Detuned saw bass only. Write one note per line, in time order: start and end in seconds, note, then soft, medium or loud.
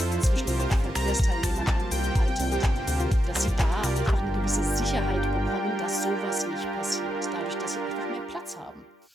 0.00 0.19 F2 loud
0.47 0.67 C2 loud
0.71 0.91 G1 loud
0.95 1.15 C2 loud
1.43 1.63 C2 loud
1.91 2.11 C2 loud
2.39 2.59 C2 medium
2.63 2.83 G1 medium
2.87 3.07 D2 medium
3.35 3.55 C2 loud
3.83 4.03 C2 medium
4.08 5.47 G1 loud